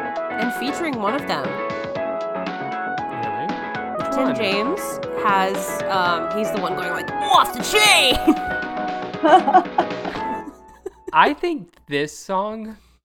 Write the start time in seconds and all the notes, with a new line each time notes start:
Already playing: E3 F#3 A3 B3 F#4 G#5
0.04 A3 E4 F#4 G#4 B4, muted clean electric guitar stroke
0.16 E5, muted clean electric guitar stroke, closed hi-hat
0.30 F#1 B3 E4 A4 F#5
0.42 snare, closed hi-hat
0.56 A3 E4 F#4 G#4 C#5, muted clean electric guitar stroke
0.67 E1 B3 C#4 E4 A4 C#5, open hi-hat
0.81 muted clean electric guitar stroke
0.93 muted clean electric guitar stroke, kick, closed hi-hat
1.07 F#1 A3 B3 C#4 E4 F#4 G#4 A4 B4 C#5
1.18 F#2 B3 E4 A4, kick, closed hi-hat
1.33 muted clean electric guitar stroke
1.39 C5
1.44 C#2 C#4 A4 C#5, muted clean electric guitar stroke, snare, closed hi-hat
1.58 B3 E4 A4
1.70 E1 B3 E4 A4, kick, open hi-hat
1.84 F1, muted clean electric guitar stroke, kick
1.95 F#1 E3 F#3 A3 C#4 E4 F#4 G#4 E5, kick, closed hi-hat
2.09 muted clean electric guitar stroke
2.21 muted clean electric guitar stroke, closed hi-hat
2.35 F#2 A3 E4 G#4
2.46 F#3 A3 E4 F#4 F#5, snare, closed hi-hat
2.60 C#2, muted clean electric guitar stroke
2.72 A3 E4 G#4, closed hi-hat
2.86 F#1, muted clean electric guitar stroke
2.97 E1 F#3 A3 E4 B4 G#5, muted clean electric guitar stroke, kick, closed hi-hat
3.11 A3 E4 G#4
3.23 A3 E4 G#4, kick, closed hi-hat
3.37 muted clean electric guitar stroke
3.49 E1 F#3 A3 E4 B4, muted clean electric guitar stroke, snare, closed hi-hat
3.63 A3 E4 G#4
3.74 F1 A3 E4 G#4 F#5, kick, closed hi-hat
3.89 muted clean electric guitar stroke
3.95 D#5
4.00 F#1 F#3 A3 B3 E4 G#4 E5, kick, closed hi-hat
4.15 muted clean electric guitar stroke
4.26 muted clean electric guitar stroke, closed hi-hat
4.40 F#1 A3 E4 G#4
4.51 F#2 F#3 A3 E4 G#4 C#5, snare, closed hi-hat
4.66 F#2, muted clean electric guitar stroke
4.77 A3 E4 G#4, closed hi-hat
4.92 F#1, muted clean electric guitar stroke
5.02 F#3 G#3 E4 G#4 B4, muted clean electric guitar stroke, kick, closed hi-hat
5.09 A3
5.17 F#1 A3 E4 G#4
5.28 F#2 A3 E4 G#4, kick, closed hi-hat
5.43 muted clean electric guitar stroke
5.54 F#3 A3 E4 B4 D5, muted clean electric guitar stroke, snare, closed hi-hat
5.68 F#1 A3 E4 G#4
5.79 E1 F#3 B3 D4 E4 F#4 G#4 D5, kick, closed hi-hat
5.94 D#1, muted clean electric guitar stroke, kick
6.05 E1 F#4 G#4 D5 E5, kick, closed hi-hat
6.19 muted clean electric guitar stroke
6.31 muted clean electric guitar stroke, closed hi-hat
6.45 E2 F#4 G#4 D5
6.57 F#3 D4 E4 G#4 F#5, snare, closed hi-hat
6.71 D2, muted clean electric guitar stroke
6.82 F#4 G#4 D5, closed hi-hat
6.96 G#1 A5, muted clean electric guitar stroke
7.07 F#1 F#3 D4 E4 G#4 G#5, muted clean electric guitar stroke, kick, closed hi-hat
7.22 F#4 G#4 D5
7.33 F#4 G#4 D5, kick, closed hi-hat
7.47 F#5, muted clean electric guitar stroke
7.59 F#1 F#3 D4 E4 F#4, muted clean electric guitar stroke, snare, closed hi-hat
7.73 F#4 G#4 D5
7.84 G#1 D#3 F#3 B3 D#4 F#4 G#4 B4 D#5 G#5, kick, closed hi-hat
7.99 F#5, muted clean electric guitar stroke
8.10 G#1 F#4 B4 D#5, kick, snare, closed hi-hat
8.25 muted clean electric guitar stroke, snare
8.36 muted clean electric guitar stroke, snare, closed hi-hat
8.50 G#1 F#4 B4 D#5, snare
8.62 G#2 F#3 B3 D#4 F#4, snare, closed hi-hat
8.76 G#2, muted clean electric guitar stroke, snare
8.87 F#4 B4 D#5, snare, open hi-hat
9.02 B1, muted clean electric guitar stroke, snare
9.13 F#3 B3 D#4 G#4, muted clean electric guitar stroke, kick, snare, closed hi-hat
9.27 G#1 F#4 B4 D#5, snare
9.38 G#2 F#4 B4 D#5, snare, closed hi-hat
9.53 muted clean electric guitar stroke, snare
9.64 F#3 B3 D#4 G#4, muted clean electric guitar stroke, snare, closed hi-hat
9.79 G#1 F#4 B4 D#5, snare
9.90 B1 F#4 B4 D#5, snare, open hi-hat
10.04 F1, muted clean electric guitar stroke, snare
10.15 F#1 E3 F#3 G#3 A3 C#4 E4 F#4 G#4 A5, kick, clap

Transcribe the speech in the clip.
And featuring one of them, Really? Which Tim one? James has um he's the one going like off the chain. I think this song